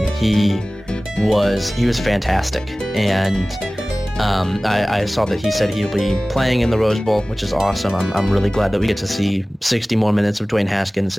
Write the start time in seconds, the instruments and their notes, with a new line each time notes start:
0.04 upright bass D2, steel-string acoustic guitar D3 A3 C4 F#4 A4 D5
0.31 upright bass F#2, steel-string acoustic guitar D3 A3 C4 F#4 A4
0.49 steel-string acoustic guitar C4 F#4 A4
0.58 upright bass G1, steel-string acoustic guitar G3 B3 E4
0.62 steel-string acoustic guitar G4
0.86 upright bass A1, steel-string acoustic guitar G3 B3 E4 G4
1.05 steel-string acoustic guitar E5
1.13 upright bass G1, steel-string acoustic guitar G3 B3 E4 G4
1.32 steel-string acoustic guitar D5
1.41 upright bass F#1, steel-string acoustic guitar G3 B3 E4 G4
1.57 steel-string acoustic guitar B3 E4 G4 B4
1.68 upright bass F1, steel-string acoustic guitar F3 C4 D#4 A4
1.97 steel-string acoustic guitar F3 C4 D#4 A4
2.23 upright bass C2, steel-string acoustic guitar F3 C4 D#4 A4
2.52 steel-string acoustic guitar F3 C4 D#4 A4
2.67 steel-string acoustic guitar C4 D#4 A4
2.78 upright bass E1, steel-string acoustic guitar E3 B3 D4 G4 B4
2.96 steel-string acoustic guitar D5
3.06 steel-string acoustic guitar E3 B3 D4 G4 E5
3.24 steel-string acoustic guitar E5
3.33 upright bass G1, steel-string acoustic guitar E3 B3 D4 G4
3.51 steel-string acoustic guitar F#5
3.60 upright bass F#1, steel-string acoustic guitar E3 B3 D4 G4 E5
3.77 steel-string acoustic guitar B3 D4 G4 D5
3.88 upright bass F1, steel-string acoustic guitar F3 C4 D#4 G#4 C5
4.07 steel-string acoustic guitar G#4
4.15 steel-string acoustic guitar F3 C4 D#4 G#4
4.43 upright bass E1, steel-string acoustic guitar E3 B3 D4 G#4
4.70 steel-string acoustic guitar E3 B3 D4 G#4
4.88 steel-string acoustic guitar B3 D4 G#4
4.98 upright bass D#2, steel-string acoustic guitar D#3 G3 A#3 D4 G4
5.26 steel-string acoustic guitar D#3 G3 A#3 D4 G4
5.44 steel-string acoustic guitar D#5
5.52 upright bass A#1, steel-string acoustic guitar D#3 G3 A#3 D4 G4 D#5
5.72 steel-string acoustic guitar D5
5.82 steel-string acoustic guitar D#3 G3 A#3 D4 G4
5.96 steel-string acoustic guitar A#3 D4 G4 C5
6.07 upright bass A1, steel-string acoustic guitar E3 G3 C4 E4 A4
6.36 steel-string acoustic guitar E3 G3 C4 E4 A4
6.61 upright bass D2, steel-string acoustic guitar D3 A3 C4 F#4 A4
6.90 steel-string acoustic guitar D3 A3 C4 F#4 A4
7.06 steel-string acoustic guitar C4 F#4 A4
7.16 upright bass G1, steel-string acoustic guitar G3 B3 E4 G4
7.44 steel-string acoustic guitar G3 B3 E4 G4
7.60 steel-string acoustic guitar E5
7.71 upright bass D2, steel-string acoustic guitar G3 B3 E4 G4
7.89 steel-string acoustic guitar D5
7.99 steel-string acoustic guitar G3 B3 E4 G4 B4
8.16 steel-string acoustic guitar B3 E4 G4 B4
8.26 upright bass G1, steel-string acoustic guitar G3 B3 E4 G4
8.53 steel-string acoustic guitar G3 B3 E4 G4
8.80 upright bass D2, steel-string acoustic guitar G3 B3 E4 G4
9.08 steel-string acoustic guitar G3 B3 E4 G4
9.25 steel-string acoustic guitar B3 E4 G4